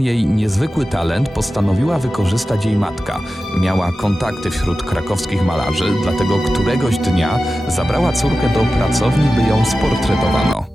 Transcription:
0.03 E1 E2 B3 G4 B4 E5 G5
1.50 A5
2.00 B5
2.97 D6
3.95 D#2 B3 F#4 B4 F#5 D#6
4.93 B5
5.41 C6
5.91 B5
6.85 F#5
7.73 B1 B2 D4 G4 G5
9.12 A5
9.59 C2 C3 A3 E4 A4 B5
10.09 C6

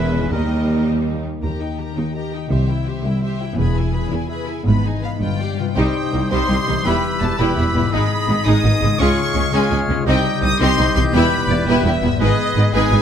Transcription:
Already playing: E1 E2 E3 G#3 E4 G#4 B4 E5
0.00 A#4
0.05 C#4
0.15 D#3 G#4
0.20 A#3
0.24 G4
0.29 D#2 G3 D#4 A#4 D#5
0.33 G4 A#4
1.42 D#2 D#3 G4 A#4 A#5
1.61 D#4 G4 G5
1.78 A#3 G4 A#4 A#5
1.97 D#2 D#4 G4 G5
2.14 G4 A#4 D#5 A#5
2.32 D#4 G4 G5
2.50 C2 C3 G4 C5 E5
2.68 G3 E4 E5 G5
2.86 C4 G4 C5 E5
3.03 C2 E4 G4 E5 G5
3.22 G4 C5 E5
3.40 E4 G4 E5 G5
3.57 E1 E2 E3 G#4 B4 B5
3.75 E4 G#4 G#5
3.93 B3 G#4 B4 B5
4.11 E2 E4 G#4 G#5
4.29 G#4 B4 E5 B5
4.47 E4 G#4 G#5
4.64 G#1 G#2 B3 B4 B5
4.83 B3 D#4 G#4 G#5
5.02 B3 G#4 B4 D#5 F5 B5
5.20 G1 G2 F4 B4 G5
5.38 G3 G4 D5 F5
5.57 C3 F4 B4 G5
5.64 G3
5.68 D#4
5.72 G4 C5
5.77 C2 G3 D#4 G4 G5 D#6
6.12 C2 G3 C4 D#4
6.30 C2 G3 D#4 G4 C5 C6 D#6
6.48 C2 G3 D#4 G4
6.66 C2 E3 G3 C4 D#4
6.71 G3
6.76 E4
6.81 B4
6.85 E1 E2 G3 E4 G4 B4 B5 E6
7.20 E1 E2 G3 B3 E4 A5
7.38 E1 E2 G3 E4 G4 B4 B5 E6
7.56 E1 E2 G3 E4 G4
7.74 E1 E2 G#2 G3 B3 E4
7.80 G#3
7.84 D#4
7.89 G#1 G#3 D#4 G#4 D#5
7.93 G#2 G#3 D#4 B5 D#6
8.26 G#1 G#2 G#3 B3 D#4
8.44 G#1 G#2 G#3 D#4 G#4 D#5 D#6
8.62 G#1 G#2 G#3 B3 D#4
8.80 G#1 G#2 C#3 G#3 B3 D#4
8.86 G#3
8.91 C#4
8.95 C#2 F4 G#4 C#5
8.99 C#2 G#3 C#4 F4 G#4 C#6 F6
9.35 C#2 G#3 C#4
9.53 C#2 G#3 C#4 F4 G#4 C#5 G#5 F6
9.71 C#2 G#3 C#4 F4
9.88 C#2 C3 G#3 C#4
9.93 C4
9.98 D#4
10.02 C2 D#4 G4
10.06 C2 G3 C4 D#4 G4 D#5 G5 G6
10.41 C2 C4 D#4 G4 D#6
10.60 C2 G3 C4 D#4 G4 D#5 C6
10.78 C2 C4 D#4 C5
10.95 C2 E3 C4 D#4 G4 C6
11.00 B3
11.04 E4
11.09 E1 G4 B4
11.14 E2 G3 B3 E4 B4 B5
11.48 E1 E2 B3 E4 D5
11.67 E1 E2 G3 B3 E4 G4 B4 E5
11.84 E1 E2 B3 E4 G4
12.02 E1 E2 G#2 B3 E4
12.08 G#3
12.13 B3
12.17 G#1 G#3 D#4 G#4 B4 D#5
12.21 G#2 G#3 B3 G#4 B4 D#6
12.55 G#1 G#2 G#3 B3 D#4
12.72 G#1 G#2 G#3 B3 D#4 G#4 B4 G#5 D#6
12.91 G#1 G#2 G#3 D#4 G#4

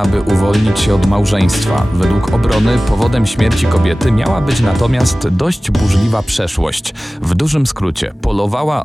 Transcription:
0.04 E1 G3 B3 D4 E4 G4, kick, closed hi-hat
0.29 E1 G3 B3 D4 E4 G4, closed hi-hat
0.54 E1, snare, clap, closed hi-hat
0.66 G3 B3 D4 E4 G4
0.78 A1 A3 C4 E4 G4, kick, open hi-hat
1.04 kick, closed hi-hat
1.28 closed hi-hat
1.41 A2 G3 A3 C4 E4 A4, kick
1.53 snare, clap, closed hi-hat
1.66 G3 A3 C4 E4 G4
1.78 kick, closed hi-hat
2.03 A1 G3 A3 C4 E4 G4, closed hi-hat
2.27 A1 G3 A3 C4 E4 G4, kick, closed hi-hat
2.52 A1, snare, clap, closed hi-hat
2.65 G3 A3 C4 E4 G4
2.77 open hi-hat
3.02 E1 G3 B3 D4 E4 G4, kick, closed hi-hat
3.27 closed hi-hat
3.39 E2 G3 B3 D4 E4 G4, kick
3.52 snare, clap, closed hi-hat
3.64 G3 B3 D4 E4 G4
3.76 closed hi-hat
4.01 E1 G3 B3 D4 E4 G4, kick, closed hi-hat
4.26 E1 G3 B3 D4 E4 G4, kick, closed hi-hat
4.51 E1, snare, clap, closed hi-hat
4.63 G3 B3 D4 E4 G4
4.75 kick, open hi-hat
5.00 E2 B3 D4 E4 G4, kick, snare
5.75 E2 B3 D4 E4 G4, kick, crash

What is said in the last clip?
aby uwolnić się od małżeństwa. Według obrony powodem śmierci kobiety miała być natomiast dość burzliwa przeszłość. W dużym skrócie, polowała